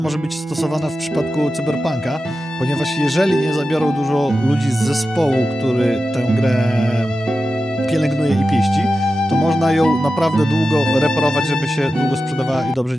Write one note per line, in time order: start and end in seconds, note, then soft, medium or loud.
0.04 2.22 E3 soft
0.58 1.46 E4 soft
0.58 2.27 E5 medium
1.11 1.65 B3 soft
1.11 1.65 G4 soft
1.69 2.58 B3 soft
2.25 4.27 E3 soft
2.25 3.82 A5 medium
2.76 3.59 E4 soft
3.29 3.76 B3 soft
3.29 3.76 G4 soft
3.79 4.31 B3 soft
3.79 4.30 G5 soft
4.29 6.24 A2 soft
4.29 5.34 F#5 medium
4.80 5.61 A3 soft
5.31 5.77 C4 soft
5.31 5.76 F#4 soft
5.31 8.31 E5 medium
5.79 6.58 C4 soft
6.28 8.26 A2 soft
6.77 7.59 A3 soft
7.27 7.75 C4 soft
7.27 7.75 F#4 soft
7.78 8.30 C4 soft
8.29 10.30 G2 medium
8.29 9.86 G5 loud
8.80 9.62 G3 soft
9.31 9.79 B3 soft
9.31 9.79 E4 soft
9.82 10.34 B3 soft
9.82 10.37 B5 medium
10.33 11.36 A2 medium
10.33 11.95 A5 loud
10.85 11.35 C4 soft
10.85 11.35 E4 soft
11.39 12.49 D#3 medium
11.95 12.49 B3 soft
11.95 12.49 F#4 soft
11.95 12.54 F#5 medium
12.53 12.74 E3 medium
12.53 12.74 G5 medium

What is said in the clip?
może być stosowana w przypadku Cyberpunka, ponieważ jeżeli nie zabiorą dużo ludzi z zespołu, który tę grę pielęgnuje i pieści, to można ją naprawdę długo reparować, żeby się długo sprzedawała i dobrze